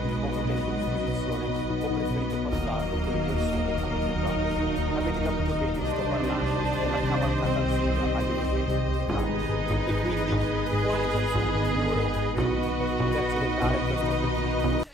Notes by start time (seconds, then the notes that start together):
Already playing: B1 F#3 G#3 B3 D#4 F#4 B4 D#5
0.05 B2
0.25 B2 B4
0.45 B2 B3
0.67 B2 D#4
0.87 B2 F#3 B3
1.08 B2 B4
1.28 B2 D#4
1.48 B2 B3
1.70 B2 B3 D#4
1.90 B2 D#4
2.10 B2 B3
2.32 B2 B4
2.52 D#1 D#2 D#3 F#3 A#3 D#4 F#4 A#4 D#5, taiko
2.73 D#3 A#3
2.93 D#2 D#4
3.13 D#2 D#3
3.34 D#2
3.55 D#2 D#4
3.75 D#2 D#3, taiko
3.96 D#2 F#3
4.16 D#2 D#3 D#4
4.37 D#2 D#4
4.57 D#2 F#3
4.77 D#2 D#3
4.98 D#2 F#3
5.18 D#2 F#3
5.39 D#2 D#3
5.60 D#2 D#4
5.80 C2 C3 D#3 G3 C4 D4 G4 C5 D#5
6.01 C3 G3
6.21 C2 C4
6.41 C2 C3
6.64 C2
6.82 C2 C4
7.03 C2 C3
7.24 C2 D#3
7.44 C2 C3 C4
7.65 C2 C4
7.85 C2
8.05 C2 C3
8.25 C2 D#3 C4
8.46 C2 D#3
8.67 C2 C3
8.87 C2 C4
9.08 G#1 G#2 D#3 G#3 B3 D#4 G#4 B4 D#5, taiko
9.29 G#3 D#4
9.49 G#2 G#4
9.70 G#2 G#3, taiko
9.90 G#2
10.10 G#2 G#4
10.32 G#2 G#3, taiko
10.52 G#2
10.73 G#2 G#3 G#4
10.93 G#2 G#4
11.14 G#2 B3
11.34 G#2 G#3, taiko
11.55 G#2 B3
11.76 G#2 B3
11.95 G#2 G#3
12.16 G#2 G#4
12.37 B1 B2 D#3 B3 D#4 F#4 B4 D#5, taiko
12.58 B3 F#4
12.79 B2 B4
13.00 B2 B3, taiko
13.20 B2
13.40 B2 B4
13.61 B2 B3, taiko
13.82 B2
14.02 B2 B3 D#4
14.24 B2 B4
14.44 B2 D#4
14.64 B2 B3, taiko